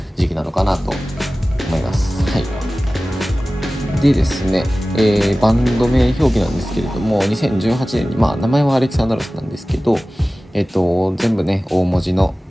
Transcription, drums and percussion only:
0.58 kick loud
0.58 closed hi-hat loud
0.58 closed hi-hat medium
0.67 shaker soft
0.75 closed hi-hat medium
0.75 shaker medium
0.92 snare loud
0.92 closed hi-hat medium
1.00 closed hi-hat soft
1.00 shaker soft
1.09 closed hi-hat medium
1.09 shaker medium
1.17 cross-stick soft
1.26 cross-stick soft
1.26 closed hi-hat loud
1.26 closed hi-hat medium
1.34 closed hi-hat soft
1.34 shaker soft
1.43 kick loud
1.43 closed hi-hat medium
1.43 shaker medium
1.51 cross-stick soft
1.60 snare loud
1.60 closed hi-hat loud
1.60 closed hi-hat medium
1.68 kick medium
1.68 snare medium
1.68 shaker soft
1.77 cross-stick soft
1.77 closed hi-hat medium
1.77 open hi-hat medium
1.77 shaker medium
1.85 snare soft
1.94 kick loud
1.94 closed hi-hat loud
2.02 snare soft
2.02 shaker soft
2.11 closed hi-hat medium
2.11 shaker medium
2.19 closed hi-hat soft
2.27 snare loud
2.27 closed hi-hat medium
2.36 closed hi-hat soft
2.36 shaker soft
2.44 closed hi-hat medium
2.44 shaker medium
2.53 cross-stick medium
2.61 snare loud
2.61 closed hi-hat medium
2.61 closed hi-hat loud
2.70 closed hi-hat soft
2.70 shaker soft
2.78 kick loud
2.78 closed hi-hat medium
2.78 shaker medium
2.87 cross-stick soft
2.87 snare loud
2.87 closed hi-hat medium
2.95 snare loud
2.95 closed hi-hat medium
3.04 cross-stick soft
3.04 closed hi-hat medium
3.04 shaker soft
3.12 snare soft
3.12 closed hi-hat medium
3.12 open hi-hat medium
3.12 shaker medium
3.21 closed hi-hat soft
3.29 kick loud
3.29 closed hi-hat loud
3.29 closed hi-hat medium
3.38 shaker soft
3.46 closed hi-hat medium
3.46 shaker medium
3.63 snare loud
3.63 closed hi-hat medium
3.72 closed hi-hat soft
3.72 shaker soft
3.80 closed hi-hat medium
3.80 shaker medium
3.89 cross-stick soft
3.97 cross-stick soft
3.97 closed hi-hat medium
4.06 closed hi-hat soft
4.06 shaker soft
4.14 kick loud
4.14 closed hi-hat medium
4.14 shaker medium
4.22 cross-stick soft
4.31 snare loud
4.31 closed hi-hat medium
4.39 kick medium
4.39 snare medium
4.39 shaker soft
4.48 cross-stick soft
4.48 closed hi-hat medium
4.48 open hi-hat medium
4.48 shaker medium
4.56 snare soft
4.65 kick loud
4.65 closed hi-hat medium
4.73 snare medium
4.73 shaker soft
4.82 closed hi-hat medium
4.82 shaker medium
4.90 closed hi-hat soft
4.99 snare loud
4.99 closed hi-hat medium
5.07 closed hi-hat soft
5.07 shaker soft
5.16 closed hi-hat medium
5.16 shaker medium
5.24 cross-stick soft
5.33 closed hi-hat medium
5.41 closed hi-hat soft
5.41 shaker soft
5.50 kick loud
5.50 snare soft
5.50 closed hi-hat medium
5.50 shaker medium
5.58 cross-stick soft
5.58 snare medium
5.67 snare loud
5.67 closed hi-hat medium
5.75 cross-stick soft
5.75 shaker soft
5.83 snare soft
5.83 closed hi-hat medium
5.83 open hi-hat medium
5.83 shaker medium
5.92 closed hi-hat soft
6.00 kick loud
6.00 snare medium
6.26 kick loud
6.26 crash medium

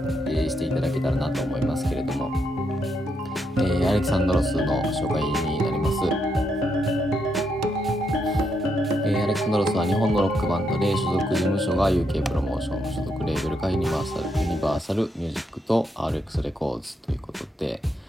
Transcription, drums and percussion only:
0.04 kendang slap soft
0.04 kendang low soft
0.15 kendang slap soft
0.26 kendang slap soft
0.26 kendang high soft
0.59 kendang slap soft
0.71 kendang slap soft
0.71 kendang high soft
0.93 kendang slap soft
0.93 kendang low soft
1.15 kendang slap soft
1.15 kendang low soft
1.39 kendang high soft
1.50 kendang slap soft
1.62 kendang high soft
1.62 kendang low medium
1.85 kendang slap soft
1.85 kendang low soft
1.96 kendang slap soft
2.08 kendang slap soft
2.08 kendang high soft
2.45 kendang slap soft
2.57 kendang slap soft
2.70 kendang slap soft
2.82 kendang slap soft
2.82 kendang low soft
3.06 kendang slap soft
3.06 kendang low soft
3.31 kendang slap soft
3.45 kendang slap soft
3.57 kendang low medium
3.70 kendang slap soft
3.82 kendang low medium
4.20 kendang slap soft
4.33 kendang high medium
4.46 kendang slap soft
4.72 kendang slap soft
4.84 kendang high medium
4.84 kendang low soft
5.10 kendang low medium
5.22 kendang slap soft
5.48 kendang slap soft
5.60 kendang high medium
5.60 kendang low medium
5.73 kendang slap soft
5.86 kendang low medium
6.11 kendang high medium
6.24 kendang slap soft
6.49 kendang slap soft
6.74 kendang slap soft
6.86 kendang low medium
7.12 kendang low medium
7.25 kendang slap soft
7.37 kendang high medium
7.50 kendang slap soft
7.63 kendang low loud
7.75 kendang slap soft
7.88 kendang low medium
8.27 kendang slap soft
8.39 kendang high medium
8.53 kendang slap soft
8.78 kendang slap soft
8.91 kendang high medium
9.16 kendang low medium
9.30 kendang slap soft
9.55 kendang slap soft
9.67 kendang high medium
9.67 kendang low loud
9.80 kendang slap soft
9.92 kendang low medium
10.05 kendang slap soft
10.18 kendang high medium
10.56 kendang slap soft
10.82 kendang slap soft
10.94 kendang low medium
11.08 kendang slap soft
11.20 kendang low medium
11.32 kendang slap soft
11.45 kendang high medium
11.58 kendang slap soft
11.71 kendang low soft
11.84 kendang slap soft
11.96 kendang low soft
12.34 kendang slap soft
12.60 kendang slap soft
12.84 kendang slap soft
12.97 kendang high soft
12.97 kendang low soft
13.23 kendang low soft
13.35 kendang slap soft
13.61 kendang slap soft
13.74 kendang high soft
13.74 kendang low soft
13.87 kendang slap soft
14.00 kendang low soft
14.24 kendang high soft
14.38 kendang slap soft
14.63 kendang slap soft

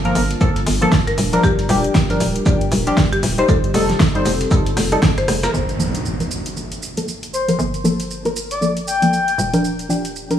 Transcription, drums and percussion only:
0.05 closed hi-hat soft
0.15 open hi-hat loud
0.15 shaker medium
0.31 closed hi-hat medium
0.31 closed hi-hat soft
0.41 kick loud
0.41 shaker medium
0.56 closed hi-hat soft
0.67 open hi-hat loud
0.67 open hi-hat medium
0.82 closed hi-hat medium
0.92 kick loud
0.92 snare loud
0.92 shaker medium
1.07 closed hi-hat medium
1.07 closed hi-hat soft
1.18 open hi-hat loud
1.18 shaker medium
1.33 closed hi-hat medium
1.43 kick loud
1.43 shaker medium
1.59 closed hi-hat soft
1.69 open hi-hat loud
1.69 shaker medium
1.84 closed hi-hat medium
1.95 kick loud
1.95 snare loud
1.95 shaker medium
2.10 closed hi-hat soft
2.20 open hi-hat loud
2.20 shaker medium
2.36 closed hi-hat medium
2.46 kick loud
2.46 shaker medium
2.61 closed hi-hat medium
2.72 open hi-hat loud
2.72 shaker medium
2.87 closed hi-hat medium
2.97 kick loud
2.97 snare loud
2.97 shaker medium
3.13 closed hi-hat soft
3.23 snare soft
3.23 open hi-hat loud
3.23 shaker medium
3.38 closed hi-hat medium
3.49 kick loud
3.49 shaker medium
3.64 closed hi-hat soft
3.74 open hi-hat loud
3.74 shaker medium
3.90 snare soft
3.90 closed hi-hat medium
4.00 kick loud
4.00 snare loud
4.00 shaker medium
4.15 closed hi-hat soft
4.26 open hi-hat loud
4.26 shaker medium
4.41 closed hi-hat soft
4.41 closed hi-hat medium
4.51 kick loud
4.51 shaker medium
4.66 closed hi-hat medium
4.66 closed hi-hat soft
4.77 cross-stick medium
4.77 open hi-hat loud
4.77 open hi-hat medium
4.92 cross-stick medium
4.92 closed hi-hat medium
5.02 kick loud
5.02 cross-stick medium
5.02 snare loud
5.02 shaker medium
5.18 cross-stick medium
5.18 closed hi-hat medium
5.18 closed hi-hat soft
5.28 cross-stick loud
5.28 open hi-hat loud
5.28 shaker medium
5.43 cross-stick medium
5.43 snare loud
5.43 closed hi-hat medium
5.43 shaker medium
5.54 shaker soft
5.69 closed hi-hat soft
5.69 shaker soft
5.80 shaker medium
5.95 closed hi-hat medium
5.95 shaker soft
6.06 shaker soft
6.20 closed hi-hat soft
6.20 shaker soft
6.31 shaker medium
6.46 closed hi-hat medium
6.46 shaker soft
6.57 shaker soft
6.72 closed hi-hat soft
6.72 shaker soft
6.83 shaker medium
6.97 closed hi-hat medium
6.97 shaker soft
7.08 shaker soft
7.23 closed hi-hat soft
7.23 shaker soft
7.34 shaker medium
7.49 closed hi-hat medium
7.49 shaker soft
7.59 shaker soft
7.74 closed hi-hat soft
7.74 shaker soft
7.85 shaker medium
8.00 closed hi-hat medium
8.00 shaker soft
8.11 shaker soft
8.25 closed hi-hat soft
8.25 shaker soft
8.36 shaker medium
8.51 closed hi-hat medium
8.51 shaker soft
8.62 shaker soft
8.77 closed hi-hat soft
8.77 shaker soft
8.88 shaker medium
9.02 closed hi-hat medium
9.02 shaker soft
9.13 shaker soft
9.28 closed hi-hat soft
9.28 shaker soft
9.39 shaker medium
9.54 closed hi-hat medium
9.54 shaker soft
9.65 shaker soft
9.79 closed hi-hat soft
9.79 shaker soft
9.90 shaker medium
10.05 closed hi-hat medium
10.05 shaker soft
10.16 shaker soft
10.31 closed hi-hat soft
10.31 shaker soft

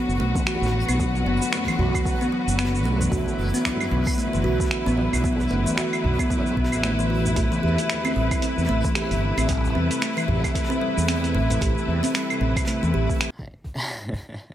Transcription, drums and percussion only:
0.10 cabasa soft
0.35 kick medium
0.35 cabasa medium
0.47 finger snap loud
0.47 cabasa soft
0.63 cabasa soft
0.89 cabasa medium
0.89 claves medium
0.99 kick loud
0.99 cabasa medium
1.16 cabasa soft
1.42 cabasa medium
1.53 finger snap medium
1.53 cabasa medium
1.68 cabasa soft
1.68 claves medium
1.79 udu medium
1.94 kick loud
1.94 cabasa medium
1.94 claves medium
2.05 kick loud
2.05 cabasa medium
2.22 cabasa soft
2.48 cabasa medium
2.59 finger snap medium
2.59 cabasa medium
2.75 cabasa soft
3.00 udu medium
3.00 cabasa medium
3.12 kick loud
3.12 cabasa medium
3.28 cabasa soft
3.54 cabasa medium
3.65 finger snap loud
3.65 cabasa medium
3.80 cabasa soft
3.80 claves medium
4.07 kick loud
4.07 cabasa medium
4.07 claves medium
4.19 cabasa medium
4.34 cabasa soft
4.60 kick loud
4.60 cabasa medium
4.71 finger snap medium
4.71 cabasa medium
4.87 cabasa soft
5.13 cabasa medium
5.13 claves medium
5.24 kick loud
5.24 cabasa medium
5.40 cabasa soft
5.67 cabasa medium
5.78 finger snap medium
5.78 cabasa medium
5.93 cabasa soft
5.93 claves medium
6.04 udu medium
6.19 kick loud
6.19 cabasa medium
6.19 claves medium
6.30 kick medium
6.30 cabasa medium
6.46 cabasa soft
6.57 kick medium
6.72 cabasa medium
6.72 claves medium
6.83 finger snap medium
6.83 cabasa medium
6.99 cabasa soft
7.26 udu medium
7.26 cabasa medium
7.36 kick loud
7.36 closed hi-hat medium
7.36 cabasa medium
7.52 cabasa soft
7.78 closed hi-hat soft
7.78 cabasa medium
7.90 finger snap medium
7.90 closed hi-hat medium
7.90 cabasa soft
8.05 cabasa soft
8.05 claves medium
8.31 kick loud
8.31 closed hi-hat soft
8.31 cabasa medium
8.31 claves medium
8.42 closed hi-hat medium
8.42 cabasa soft
8.58 cabasa soft
8.84 kick loud
8.84 cabasa medium
8.95 finger snap medium
8.95 closed hi-hat medium
8.95 cabasa soft
9.11 closed hi-hat soft
9.11 cabasa soft
9.38 closed hi-hat soft
9.38 cabasa medium
9.38 claves medium
9.49 kick loud
9.49 closed hi-hat medium
9.49 cabasa medium
9.65 cabasa soft
9.91 closed hi-hat soft
9.91 cabasa medium
10.02 finger snap medium
10.02 closed hi-hat medium
10.02 cabasa medium
10.18 cabasa soft
10.18 claves medium
10.29 udu medium
10.44 kick loud
10.44 closed hi-hat soft
10.44 cabasa medium
10.44 claves medium
10.55 kick medium
10.55 closed hi-hat medium
10.55 cabasa soft
10.71 cabasa soft
10.98 cabasa medium
11.08 finger snap medium
11.08 closed hi-hat medium
11.08 cabasa medium
11.24 closed hi-hat soft
11.24 cabasa soft
11.50 closed hi-hat soft
11.50 udu medium
11.50 cabasa medium
11.61 kick loud
11.61 closed hi-hat medium
11.61 cabasa soft
11.78 cabasa soft
12.04 closed hi-hat soft
12.04 cabasa medium
12.15 finger snap medium
12.15 closed hi-hat medium
12.15 cabasa medium
12.30 cabasa soft
12.30 claves medium
12.56 kick loud
12.56 closed hi-hat soft
12.56 cabasa medium
12.56 claves medium
12.68 closed hi-hat medium
12.68 cabasa soft
12.84 cabasa soft
13.09 kick medium
13.09 cabasa medium
13.21 finger snap medium
13.21 closed hi-hat medium
13.21 cabasa soft

